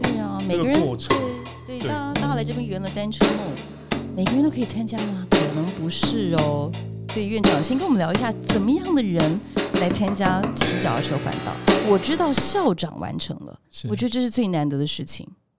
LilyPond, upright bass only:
\new Staff \with { instrumentName = "Upright bass" } { \clef bass \time 6/8 \key e \dorian \tempo 4. = 57 e,,2~ e,,8 a,,8 | d,2~ d,8 fis,,8 | b,,2~ b,,8 e,,8 | a,,2~ a,,8 b,,8 |
e,,2~ e,,8 fis,,8 | b,,2. | }